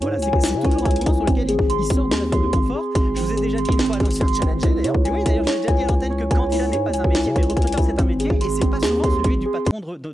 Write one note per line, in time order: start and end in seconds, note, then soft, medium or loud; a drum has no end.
0.00 0.19 G#2 loud
0.00 0.42 E4 medium
0.00 0.63 C#5 medium
0.00 0.21 G#5 medium
0.00 closed hi-hat medium
0.17 0.32 C#2 loud
0.22 0.85 G#5 medium
0.22 closed hi-hat medium
0.33 0.55 C#2 loud
0.33 kick loud
0.43 1.05 E4 medium
0.43 snare loud
0.43 closed hi-hat medium
0.54 0.64 C#3 loud
0.64 0.85 C#2 loud
0.64 1.27 C#5 medium
0.64 kick medium
0.64 closed hi-hat soft
0.71 closed hi-hat medium
0.78 closed hi-hat medium
0.85 1.06 C#2 loud
0.85 1.28 G#5 medium
0.85 kick loud
0.85 closed hi-hat soft
0.91 closed hi-hat medium
0.96 closed hi-hat medium
1.01 closed hi-hat medium
1.06 1.27 C#2 loud
1.06 1.27 E4 medium
1.06 kick medium
1.06 closed hi-hat medium
1.27 1.58 G#1 loud
1.27 1.89 C4 loud
1.27 kick loud
1.27 closed hi-hat medium
1.48 2.10 G#4 medium
1.48 closed hi-hat medium
1.59 1.89 G#1 loud
1.59 kick medium
1.69 2.31 C6 medium
1.69 closed hi-hat medium
1.90 2.13 G#1 loud
1.90 3.15 C4 medium
1.90 kick loud
1.90 closed hi-hat loud
2.11 2.31 D#2 medium
2.11 2.73 G#4 medium
2.11 snare loud
2.11 closed hi-hat medium
2.32 2.52 D#2 loud
2.32 2.94 C6 medium
2.32 kick medium
2.32 closed hi-hat medium
2.53 2.73 G#1 loud
2.53 kick loud
2.53 closed hi-hat medium
2.75 3.35 G#4 medium
2.95 3.66 G#1 loud
2.95 3.57 C6 medium
2.95 kick loud
2.95 closed hi-hat medium
3.16 3.78 C4 medium
3.16 open hi-hat medium
3.37 3.99 G#4 medium
3.37 closed hi-hat medium
3.58 4.20 C6 medium
3.58 closed hi-hat medium
3.65 3.99 G#1 loud
3.65 kick loud
3.65 closed hi-hat medium
3.72 closed hi-hat medium
3.79 4.41 C4 medium
3.79 snare loud
3.79 closed hi-hat medium
3.86 closed hi-hat medium
3.93 closed hi-hat medium
4.00 4.20 G#1 loud
4.00 4.63 G#4 medium
4.00 kick medium
4.00 closed hi-hat soft
4.05 closed hi-hat medium
4.11 closed hi-hat medium
4.16 closed hi-hat medium
4.21 4.41 G#1 loud
4.21 4.63 C6 medium
4.21 kick loud
4.21 closed hi-hat soft
4.28 closed hi-hat medium
4.35 closed hi-hat medium
4.42 4.62 G#1 loud
4.42 4.63 C4 loud
4.42 kick medium
4.42 closed hi-hat medium
4.63 4.86 C#2 loud
4.63 5.25 E4 medium
4.63 kick loud
4.63 closed hi-hat medium
4.84 4.94 C#3 loud
4.84 5.46 C#5 medium
4.84 closed hi-hat medium
4.94 5.25 C#2 loud
4.94 kick medium
5.05 5.67 G#5 medium
5.05 closed hi-hat medium
5.26 5.46 C#2 loud
5.26 6.51 E4 medium
5.26 kick medium
5.26 closed hi-hat loud
5.47 6.09 C#5 medium
5.47 snare loud
5.47 closed hi-hat medium
5.68 5.88 C#2 loud
5.68 6.30 G#5 medium
5.68 kick loud
5.68 closed hi-hat medium
5.89 6.29 C#2 loud
5.89 kick loud
5.89 closed hi-hat medium
6.10 6.72 C#5 medium
6.31 6.74 C#2 loud
6.31 6.93 G#5 medium
6.31 kick loud
6.31 closed hi-hat medium
6.52 7.13 E4 medium
6.52 open hi-hat medium
6.73 6.90 G#2 loud
6.73 7.34 C#5 medium
6.73 closed hi-hat medium
6.89 7.03 C#2 loud
6.93 7.56 G#5 medium
6.93 closed hi-hat medium
7.04 7.27 C#2 loud
7.04 kick medium
7.15 7.77 E4 medium
7.15 snare loud
7.15 closed hi-hat medium
7.25 7.35 C#3 loud
7.36 7.56 C#2 loud
7.36 7.99 C#5 medium
7.36 kick loud
7.36 closed hi-hat soft
7.43 closed hi-hat medium
7.50 closed hi-hat medium
7.57 7.77 C#2 loud
7.57 7.99 G#5 medium
7.57 kick medium
7.57 closed hi-hat medium
7.62 closed hi-hat medium
7.67 closed hi-hat medium
7.72 closed hi-hat medium
7.78 7.98 C#2 loud
7.78 7.99 E4 medium
7.78 kick medium
7.78 closed hi-hat medium
7.99 8.29 G#1 loud
7.99 8.61 C4 medium
7.99 kick loud
7.99 closed hi-hat medium
8.20 8.81 G#4 medium
8.20 closed hi-hat medium
8.30 8.60 G#1 loud
8.30 kick medium
8.41 9.02 C6 medium
8.41 closed hi-hat medium
8.61 8.84 G#1 loud
8.61 9.71 C4 loud
8.61 kick loud
8.61 closed hi-hat medium
8.83 9.03 D#2 loud
8.83 9.44 G#4 medium
8.83 snare loud
8.83 closed hi-hat medium
9.04 9.24 D#2 loud
9.04 9.65 C6 medium
9.04 kick medium
9.04 closed hi-hat medium
9.24 9.45 G#1 loud
9.24 kick loud
9.24 closed hi-hat medium
9.46 9.71 G#4 medium
9.66 9.71 G#1 loud
9.66 9.71 C6 medium
9.66 kick loud
9.66 closed hi-hat medium